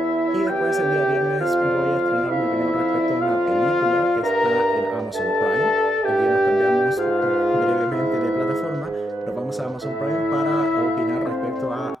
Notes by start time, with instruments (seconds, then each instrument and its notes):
Already playing: bassoon E2, french horn E4, oboe E5, flute E5
0.05 clarinet E5
0.28 clarinet C#5
0.47 bassoon E2, french horn G4, clarinet E5, oboe G5, flute G5
0.74 clarinet C#5
0.96 clarinet E5
1.18 clarinet C#5
1.40 bassoon F2, french horn F4, flute F5, oboe F5, clarinet F5
1.62 clarinet D5
1.85 clarinet F5
2.09 clarinet D5
2.28 bassoon F2, french horn E4, flute E5, oboe E5, clarinet F5
2.54 clarinet D5
2.75 clarinet F5
2.99 clarinet D5
3.21 bassoon F2, french horn F4, flute F5, oboe F5, clarinet F5
3.46 clarinet D5
3.73 clarinet F5
3.98 clarinet D5
4.22 bassoon G2, french horn A#4, clarinet E5, flute A#5, oboe A#5
4.45 clarinet D5
4.68 clarinet E5
4.91 clarinet D5
5.14 bassoon G2, french horn A4, clarinet E5, flute A5, oboe A5
5.37 clarinet D5
5.60 clarinet E5
5.81 clarinet D5
6.03 bassoon G2, french horn G4, clarinet E5, flute G5, oboe G5
6.26 clarinet D5
6.49 clarinet E5
6.74 clarinet D5
6.96 bassoon G#2, french horn F4, clarinet G#4, flute F5, oboe F5
7.20 clarinet B4
7.43 clarinet G#4
7.67 clarinet B4
7.89 bassoon G#2, french horn E4, clarinet G#4, flute E5, oboe E5
8.13 clarinet B4
8.37 clarinet G#4
8.61 clarinet B4
8.84 bassoon G#2, clarinet G#4
9.07 clarinet B4
9.33 clarinet G#4
9.57 clarinet B4
9.81 bassoon A2, french horn E4, flute E5, clarinet E5, oboe E5
10.06 clarinet C#5
10.30 clarinet E5
10.53 clarinet C#5
10.77 bassoon A2, clarinet F5
11.01 clarinet D5
11.25 french horn C4, flute C5, oboe C5, clarinet F5
11.50 clarinet D5
11.76 bassoon A2, french horn C#4, clarinet G4, flute C#5, oboe C#5